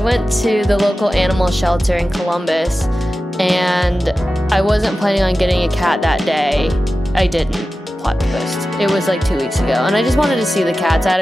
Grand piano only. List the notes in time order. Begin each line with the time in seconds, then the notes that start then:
Already playing: E3 G#3 B3 D#4 E4 F#4 G#4 B4 C#5 D#5 E5
0.13 F#3 G#3 B3 D#4
0.17 F#4
0.43 F#3 G#3 B3 D#4
0.47 F#4
1.14 E3 G#3 A#3 C#4
1.18 F#4
2.14 G#4
2.47 C#4 A#4
2.66 E4 C#5
2.79 E3 A3 B3 C#4
2.83 F#4
3.15 B3 G#4
3.34 C#4 A4
3.49 D#4 B4
3.82 E4 C#5
4.01 G#4 E5
4.17 E3 G#3 B3 D#4
4.21 F4
4.28 F#4
4.70 B3 G#4
4.84 D#4 B4
5.03 E4 C#5
5.17 F#4 D#5
5.35 G#4 E5
5.52 F#3 G#3 B3 D#4
5.57 F#4
5.83 F#3 G#3 B3 D#4
5.87 F#4
6.53 E3 G#3 A#3 C#4
6.57 F#4
7.53 G#4
7.86 C#4 A#4
8.05 E4 C#5
8.18 E3 A3 B3 C#4
8.22 F#4
8.54 B3 G#4
8.73 C#4 A4
8.88 D#4 B4
9.21 E4 C#5
9.40 G#4 E5
9.56 E3 G#3 B3 D#4
9.60 F4
9.67 F#4
10.09 B3 G#4
10.23 D#4 B4
10.42 E4 C#5
10.56 F#4 D#5
10.74 G#4 E5
10.92 F#3 G#3 B3 D#4
10.96 F#4